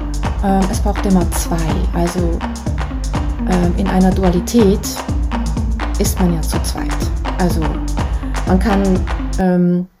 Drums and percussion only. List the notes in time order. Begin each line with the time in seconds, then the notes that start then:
0.14 closed hi-hat, shaker
0.25 kick, clap, closed hi-hat, shaker
0.39 shaker
0.62 clap, closed hi-hat, shaker
0.73 kick, closed hi-hat, shaker
0.87 shaker
0.97 clap
1.10 closed hi-hat, shaker
1.21 kick, closed hi-hat, shaker
1.34 clap, shaker
1.58 closed hi-hat, shaker
1.70 kick, clap, closed hi-hat, shaker
1.83 shaker
2.07 clap, closed hi-hat, shaker
2.18 kick, closed hi-hat, shaker
2.32 shaker
2.42 clap
2.56 closed hi-hat, shaker
2.67 kick, closed hi-hat, shaker
2.80 clap, shaker
3.04 closed hi-hat, shaker
3.15 kick, clap, closed hi-hat, shaker
3.29 shaker
3.52 clap, closed hi-hat, shaker
3.63 kick, closed hi-hat, shaker
3.77 shaker
3.88 clap
4.01 closed hi-hat, shaker
4.12 kick, closed hi-hat, shaker
4.25 clap, shaker
4.49 closed hi-hat, shaker
4.60 kick, clap, closed hi-hat, shaker
4.74 shaker
4.98 clap, closed hi-hat, shaker
5.08 kick, closed hi-hat, shaker
5.23 shaker
5.33 clap, high tom
5.46 closed hi-hat, mid tom, shaker
5.57 kick, closed hi-hat, shaker
5.71 shaker
5.81 clap
5.95 closed hi-hat, shaker
6.05 kick, closed hi-hat, shaker
6.19 clap, shaker
6.43 closed hi-hat, shaker
6.54 kick, clap, closed hi-hat, shaker
6.68 shaker
6.91 clap, closed hi-hat, shaker
7.02 kick, closed hi-hat, shaker
7.16 shaker
7.26 clap
7.40 closed hi-hat, shaker
7.50 kick, closed hi-hat, shaker
7.64 clap, shaker
7.88 closed hi-hat, shaker
7.99 kick, clap, closed hi-hat, shaker
8.13 shaker
8.36 clap, closed hi-hat, shaker
8.47 kick, closed hi-hat, shaker
8.61 shaker
8.71 clap
8.85 closed hi-hat, shaker
8.95 kick, closed hi-hat, shaker
9.09 clap, shaker
9.33 closed hi-hat, shaker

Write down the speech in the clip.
ähm, es braucht immer zwei. Also ähm, in einer Dualität ist man ja zu zweit. Also Man kann, ähm,